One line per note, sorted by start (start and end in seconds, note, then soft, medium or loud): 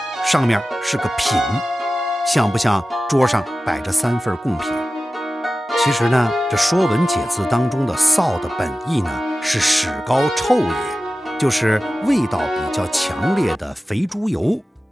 0.00 0.15 D#4 medium
0.00 0.15 A#4 soft
0.00 0.16 D#5 medium
0.00 0.16 D#5 loud
0.00 0.16 F#5 medium
0.00 0.12 G#5 loud
0.14 0.70 F#4 medium
0.14 0.70 A#4 medium
0.14 0.44 C#5 medium
0.14 0.71 C#5 medium
0.14 0.44 F#5 medium
0.14 0.71 F#5 medium
0.43 0.71 B4 medium
0.43 0.70 D#5 medium
0.70 1.00 F#4 medium
0.70 1.00 A#4 medium
0.70 0.99 A#4 medium
0.70 1.00 C#5 medium
0.70 0.98 C#5 soft
0.70 0.97 F#5 medium
0.98 1.25 A#4 soft
0.98 1.25 C#5 medium
0.98 1.24 C#5 soft
0.98 1.24 F5 loud
0.98 1.25 F#5 medium
1.23 1.78 F4 medium
1.23 1.79 G#4 medium
1.23 1.52 C#5 medium
1.23 1.79 C#5 medium
1.23 1.79 F5 medium
1.23 1.53 F#5 loud
1.52 2.90 C#5 medium
1.52 2.91 F5 loud
1.79 2.33 F4 medium
1.79 2.34 G#4 medium
1.79 2.34 C#5 medium
1.79 2.35 F5 medium
2.33 2.90 F#4 medium
2.33 2.90 A#4 medium
2.33 2.91 C#5 medium
2.90 3.21 F4 medium
2.90 3.21 A#4 medium
2.90 3.20 D5 medium
2.90 3.20 G#5 medium
3.21 3.49 A#3 medium
3.21 3.47 D4 medium
3.21 3.45 A#4 soft
3.21 3.46 D5 medium
3.21 3.46 G#5 soft
3.46 4.07 A#3 medium
3.46 4.05 D#4 medium
3.46 4.02 F#4 medium
3.46 4.03 A#4 medium
3.46 4.03 D#5 medium
3.46 4.03 F#5 medium
4.03 4.45 D#4 medium
4.03 4.58 F#4 soft
4.03 4.43 F#4 medium
4.03 4.59 A#4 medium
4.03 4.58 D#5 medium
4.03 4.59 F#5 medium
4.44 4.51 D#4 medium
4.44 4.47 F#4 medium
4.50 4.61 D4 medium
4.50 4.61 F4 medium
4.59 5.12 F#4 medium
4.59 5.14 A#4 medium
4.59 5.13 D#5 medium
4.59 5.14 F#5 medium
4.63 4.89 A#3 medium
4.63 4.89 D#4 medium
4.92 5.16 B3 medium
4.92 5.15 D#4 medium
5.13 5.55 D#4 medium
5.13 5.43 F#4 soft
5.13 5.44 A#4 medium
5.13 5.43 D#5 medium
5.13 5.43 F#5 medium
5.19 5.56 A#3 medium
5.44 5.68 A#4 soft
5.44 5.70 D#5 medium
5.44 5.69 F#5 medium
5.69 6.22 F4 medium
5.69 6.24 A#4 medium
5.69 5.98 A#4 loud
5.69 6.24 D5 medium
5.69 6.24 F5 medium
5.73 6.01 F4 medium
6.01 6.26 F4 medium
6.01 6.26 G#4 medium
6.24 6.54 F4 medium
6.24 6.54 A#4 medium
6.24 6.53 D5 medium
6.24 6.54 F5 medium
6.28 6.60 F4 medium
6.28 6.54 G#4 medium
6.54 6.79 A#4 soft
6.54 6.80 D5 medium
6.54 6.79 F5 medium
6.58 6.85 D#4 medium
6.58 6.83 F#4 medium
6.80 7.42 D4 medium
6.80 7.34 F4 medium
6.80 7.35 A#4 medium
6.80 7.36 D5 medium
6.80 7.35 F5 medium
6.85 7.39 F4 loud
7.35 7.93 F4 soft
7.35 7.92 A#4 medium
7.35 7.93 D5 soft
7.35 7.93 F5 soft
7.40 7.69 A#3 medium
7.40 7.69 D#4 medium
7.69 7.95 A#3 medium
7.69 7.95 D4 medium
7.93 8.29 A#3 medium
7.93 8.49 F#4 soft
7.93 8.49 A#4 medium
7.93 8.49 D#5 medium
7.93 8.51 F#5 medium
7.98 8.24 D#4 loud
8.27 8.56 D4 medium
8.27 8.52 F4 medium
8.49 9.04 F#4 medium
8.49 9.05 A#4 soft
8.49 9.04 D#5 medium
8.49 9.05 F#5 soft
8.54 8.97 D#4 medium
8.54 8.94 F#4 medium
8.95 9.07 D4 medium
8.95 9.07 F4 medium
9.05 9.58 F#4 medium
9.05 9.59 A#4 medium
9.05 9.59 D#5 medium
9.05 9.61 F#5 medium
9.09 9.57 A#3 medium
9.09 9.58 D#4 loud
9.59 10.00 A#3 medium
9.59 10.00 D#4 medium
9.59 9.88 F#4 soft
9.59 9.88 A#4 medium
9.59 9.87 D#5 medium
9.59 9.85 F#5 medium
9.87 10.12 A#4 soft
9.87 10.13 D#5 medium
9.87 10.13 F#5 soft
10.13 10.69 F#4 medium
10.13 10.47 F#4 medium
10.13 10.69 A#4 medium
10.13 10.43 A#4 loud
10.13 10.69 D#5 medium
10.13 10.70 F#5 medium
10.45 11.02 D#4 loud
10.45 10.99 G#4 medium
10.69 11.25 F#4 medium
10.69 11.25 A#4 medium
10.69 11.25 D#5 medium
10.69 11.26 F#5 medium
11.02 11.28 D#4 medium
11.02 11.27 F#4 medium
11.25 11.80 A#3 medium
11.25 12.12 D#4 medium
11.25 11.80 F#4 medium
11.25 11.80 A#4 medium
11.25 11.80 D#5 medium
11.25 11.82 F#5 medium
11.80 12.12 A#3 medium
11.80 12.10 D4 medium
11.80 12.38 F#4 soft
11.80 12.38 A#4 soft
11.80 12.38 D#5 medium
11.80 12.39 F#5 soft
12.10 12.40 D4 medium
12.10 12.39 F4 medium
12.38 12.69 C#4 medium
12.38 12.93 F#4 medium
12.38 13.49 F#4 medium
12.38 12.69 F#4 loud
12.38 12.93 A#4 medium
12.38 13.49 C#5 medium
12.38 12.94 C#5 medium
12.38 12.95 F#5 medium
12.38 13.50 A#5 medium
12.68 12.95 B3 medium
12.68 12.94 D#4 medium
12.93 13.26 A#3 medium
12.93 13.24 C#4 medium
12.93 13.23 F#4 soft
12.93 13.23 A#4 soft
12.93 13.22 C#5 medium
12.93 13.21 F#5 medium
13.22 13.52 G#3 medium
13.22 13.48 A#4 soft
13.22 13.49 C#5 soft
13.22 13.48 F#5 medium
13.26 13.51 B3 medium
13.49 13.55 F#3 medium
13.49 13.55 D#4 medium
13.49 13.55 F#4 medium
13.49 13.55 A#4 medium
13.49 13.55 D#5 medium
13.49 13.55 F#5 medium